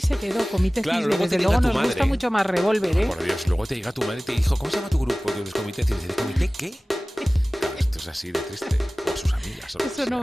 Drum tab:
HH |o-o-oxo-oxo-o-o-|o-o-o-o-o-oxoxo-|o-o-oxo-oxo-o-o-|o-o-o-o-oxoxooxo|
SD |-o-oo-------o--o|---oo-------o--o|-o-oo-------o--o|---oo---o-o--o--|
BD |o-----o---------|oo----o---------|o-----o---------|oo----o---------|

HH |o-o-oxo-oxo-o-o-|o-o-o-o-o-oxoxo-|o-o-oxo-oxo-o-o-|
SD |-o-oo-------o--o|---oo-------o--o|-o-oo-------o---|
BD |o-----o---------|oo----o---------|o-----o---------|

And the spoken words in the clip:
se quedó Comité Claro, Cisne. luego Desde luego nos madre, gusta ¿eh? mucho más Revolver, oh, ¿eh? por Dios, luego te llega tu madre y te dijo, ¿cómo se llama tu grupo? Tú dices, Comité Cisne. Dice, ¿Comité qué? Claro, esto es así de triste. O a sus amigas. o lo Eso no